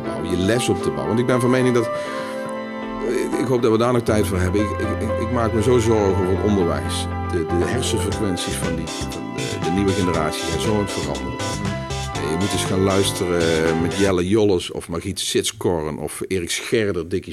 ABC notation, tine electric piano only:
X:1
M:4/4
L:1/16
Q:"Swing 16ths" 1/4=119
K:C
V:1 name="Tine electric piano"
[A,CEGB]6 [A,CEGc]8- [A,CEGc]2 | [A,CEGd]6 [A,CEGA]4 [A,CEGB] z4 z | [F,,A,CEGB]6 [F,,A,CEGc]8- [F,,A,CEGc]2 | [F,,A,CEGd]6 [F,,A,CEGA]4 z [F,,A,CEGc] [F,,A,CEGB]4 |
[CDEGB]6 [CDEGc]8- [CDEGc]2 | [CDEGd]6 [CDEGA]4 [CDEGB] z4 z | [CDFGA]6 [CDFGB]8- [CDFGB]2 |]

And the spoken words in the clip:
bouwen, je les op te bouwen. Want ik ben van mening dat ik hoop dat we daar nog tijd voor hebben. Ik, ik, ik, maak me zo zorgen over het onderwijs. De, de hersenfrequenties van, die, van de, de nieuwe generatie zijn zo aan het veranderen. Mhm. Je moet eens gaan luisteren met Jelle Jolles of Margriet Sitskorn of Erik Scherder, Dikkie